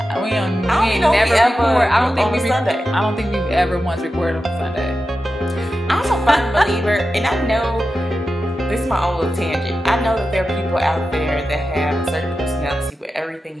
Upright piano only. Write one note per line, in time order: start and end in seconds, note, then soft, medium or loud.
0.15 0.21 C4 medium
0.15 0.21 F4 medium
0.15 0.21 G#4 medium
0.30 0.53 C4 medium
0.30 0.53 F4 medium
0.30 0.53 G#4 medium
0.94 1.11 C4 medium
0.94 1.11 E4 medium
0.94 1.11 G4 medium
1.42 1.48 C4 medium
1.42 1.48 E4 medium
1.42 1.48 G4 medium
1.58 1.80 C4 medium
1.58 1.81 E4 medium
1.58 1.81 G4 medium
2.22 2.39 C4 medium
2.22 2.39 F4 medium
2.22 2.39 G#4 medium
2.69 2.75 C4 medium
2.69 2.75 F4 medium
2.69 2.76 G#4 medium
2.85 3.08 C4 medium
2.85 3.08 F4 medium
2.85 3.08 G#4 medium
3.49 3.66 C4 medium
3.49 3.66 E4 medium
3.49 3.67 G4 medium
3.97 4.03 C4 medium
3.97 4.03 E4 medium
3.97 4.03 G4 medium
4.13 4.35 C4 medium
4.13 4.35 E4 medium
4.13 4.36 G4 medium
4.60 4.66 C4 medium
4.60 4.66 F4 medium
4.60 4.66 G#4 medium
4.76 4.99 C4 medium
4.76 4.99 F4 medium
4.76 4.99 G#4 medium
5.40 5.46 C4 medium
5.40 5.46 F4 medium
5.40 5.46 G#4 medium
5.55 5.67 C4 medium
5.55 5.67 F4 medium
5.55 5.67 G#4 medium
5.87 5.93 C4 medium
5.87 5.93 F4 medium
5.87 5.94 G#4 medium
6.04 6.26 C4 medium
6.04 6.26 F4 medium
6.04 6.26 G#4 medium
6.67 6.73 C4 medium
6.67 6.73 F4 medium
6.67 6.73 G#4 loud
6.83 6.94 C4 medium
6.83 6.94 F4 medium
6.83 6.95 G#4 medium
7.14 7.20 C4 medium
7.14 7.20 F4 medium
7.14 7.20 G#4 medium
7.30 7.53 C4 medium
7.30 7.53 F4 medium
7.30 7.53 G#4 medium
7.94 8.00 C4 medium
7.94 8.00 F4 medium
7.94 8.00 G#4 medium
8.10 8.21 C4 medium
8.10 8.22 F4 medium
8.10 8.22 G#4 medium
8.42 8.48 C4 medium
8.42 8.48 F4 medium
8.42 8.48 G#4 medium
8.58 8.80 C4 medium
8.58 8.80 F4 medium
8.58 8.81 G#4 medium
9.21 9.27 C4 medium
9.21 9.27 F4 medium
9.21 9.27 G#4 medium
9.37 9.48 C4 medium
9.37 9.48 F4 medium
9.37 9.49 G#4 medium
9.69 9.74 C4 medium
9.69 9.75 F4 medium
9.69 9.75 G#4 medium
9.85 10.07 C4 medium
9.85 10.07 F4 medium
9.85 10.08 G#4 medium
10.48 10.54 C4 medium
10.48 10.54 F4 medium
10.48 10.54 G#4 medium
10.64 10.75 C4 medium
10.64 10.76 F4 medium
10.64 10.76 G#4 medium
10.96 11.01 C4 medium
10.96 11.02 F4 medium
10.96 11.02 G#4 medium
11.11 11.34 C4 medium
11.11 11.34 F4 medium
11.11 11.34 G#4 medium
11.75 11.81 C4 medium
11.75 11.81 F4 medium
11.75 11.81 G#4 loud
11.90 12.02 C4 medium
11.90 12.02 F4 medium
11.90 12.02 G#4 medium
12.22 12.28 C4 medium
12.22 12.28 F4 medium
12.22 12.29 G#4 medium
12.38 12.61 C4 medium
12.38 12.61 F4 medium
12.38 12.61 G#4 medium